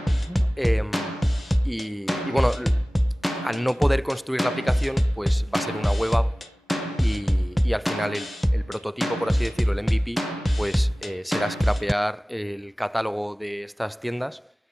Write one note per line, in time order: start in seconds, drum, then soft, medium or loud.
0.07 kick medium
0.07 open hi-hat medium
0.23 closed hi-hat medium
0.36 kick loud
0.36 closed hi-hat medium
0.65 kick loud
0.65 closed hi-hat medium
0.94 snare loud
0.94 clap medium
0.94 clap loud
0.94 closed hi-hat loud
1.22 kick medium
1.22 open hi-hat medium
1.51 kick loud
1.51 closed hi-hat medium
1.79 closed hi-hat medium
2.08 snare loud
2.08 clap medium
2.08 closed hi-hat loud
2.37 kick medium
2.37 open hi-hat medium
2.53 closed hi-hat medium
2.66 kick loud
2.66 closed hi-hat medium
2.95 kick loud
2.95 closed hi-hat medium
3.24 snare loud
3.24 clap medium
3.24 closed hi-hat medium
3.53 closed hi-hat medium
3.68 closed hi-hat medium
3.82 kick loud
3.82 closed hi-hat medium
4.10 closed hi-hat medium
4.39 snare loud
4.39 clap loud
4.39 clap medium
4.39 closed hi-hat loud
4.68 kick medium
4.68 open hi-hat medium
4.84 closed hi-hat soft
4.97 kick loud
4.97 closed hi-hat medium
5.26 kick loud
5.26 closed hi-hat medium
5.55 snare loud
5.55 clap loud
5.55 closed hi-hat medium
5.84 kick medium
5.84 open hi-hat medium
6.12 kick loud
6.12 closed hi-hat medium
6.41 closed hi-hat medium
6.70 snare loud
6.70 clap medium
6.70 closed hi-hat loud
6.99 kick medium
6.99 open hi-hat medium
7.14 closed hi-hat soft
7.28 kick loud
7.28 closed hi-hat medium
7.57 kick loud
7.57 closed hi-hat medium
7.86 snare loud
7.86 clap medium
7.86 closed hi-hat medium
8.15 open hi-hat medium
8.43 kick loud
8.43 closed hi-hat medium
8.72 closed hi-hat medium
9.01 snare loud
9.01 clap medium
9.01 closed hi-hat loud
9.30 kick medium
9.30 open hi-hat medium
9.45 closed hi-hat medium
9.59 kick loud
9.59 closed hi-hat medium
9.88 kick loud
9.88 closed hi-hat medium
10.17 snare loud
10.17 clap medium
10.17 closed hi-hat medium
10.46 kick medium
10.46 open hi-hat medium
10.74 kick loud
10.74 closed hi-hat medium
11.03 closed hi-hat medium
11.32 snare loud
11.32 clap medium
11.32 closed hi-hat loud
11.60 kick medium
11.60 open hi-hat medium
11.76 closed hi-hat soft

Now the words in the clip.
Em, y, y, bueno, al no poder construir la aplicación, pues va a ser una web app y, y al final el el prototipo, por así decirlo, el MVP, pues eh, será scrapear el catálogo de estas tiendas